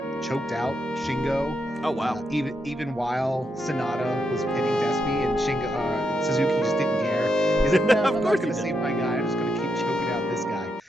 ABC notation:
X:1
M:6/8
L:1/8
Q:3/8=46
K:Ab
V:1 name="Flugelhorn"
B4- B z | z F G A2 A | B2 d c3 | z G A B2 B |]
V:2 name="French horn section"
E4- E z | A6 | B3 A3 | F3 D3 |]
V:3 name="Euphonium"
B,4- B, z | C6 | E6 | D2 z B,3 |]
V:4 name="Trombone" clef=bass
G,3 G, A, B, | F,6 | E,3 E, E, F,- | F,2 z G,3 |]
V:5 name="Tuba" clef=bass
E,,4- E,, z | A,,,6 | G,,,3 A,,,3 | B,,,4- B,,, z |]